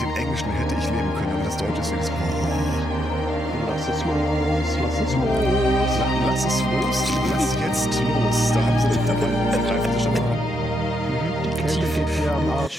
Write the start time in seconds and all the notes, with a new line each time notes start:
Already playing: D#2 D#3 A#3 D#4 A#4
0.06 D#4 A#5
0.23 D#3 A#3
0.32 A#3
0.36 D4
0.41 A#4 C5 G#5
0.45 D#2 D#3 G#3 C4 D4
0.64 A#3
0.84 D4
1.04 F4
1.24 D4 G5
1.45 A#3
1.65 G#3 F5
1.85 A#3
2.06 D4
2.28 F4
2.48 D4 G#5
2.69 A#3
2.89 G#3 G5
3.08 A#3
3.27 D4 F5
3.47 F4
3.66 D4 G5
3.85 A#3
4.05 G#3 F5
4.25 A#3
4.45 D4
4.64 F4
4.85 D4
5.05 C3 A#3
5.12 C4
5.16 D#4
5.21 C2 C3 C4 D#4 G4 D#5
5.27 G5
6.06 A#5
6.43 C4 D#4 G4 D#5 C6
7.28 G5
7.51 A#2
7.56 G3
7.60 D#4
7.64 A#1 A#2 G3 D#4 G4 D#5
7.68 G4 A#5
8.53 G#5
8.78 A#2
8.83 G#3
8.87 D4
8.92 A#2 G#3 F4 A#4 D5
8.96 A#1 G5
9.87 F5
10.16 D#3
10.21 G3 D#4
10.30 G3 A#4 D#5
10.34 D#2 D#3 D#4 F5
11.74 G3 D#4 A#4 D#5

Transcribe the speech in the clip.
den Englischen hätte ich leben können, aber das Deutsche ist wirklich so, boah. Lass es los, lass es los. La, lass es los, lass jetzt los. Da haben sie nämlich, da, da greifen sie schon mal. Mhm. Die Kälte Tief- geht mir am Arsch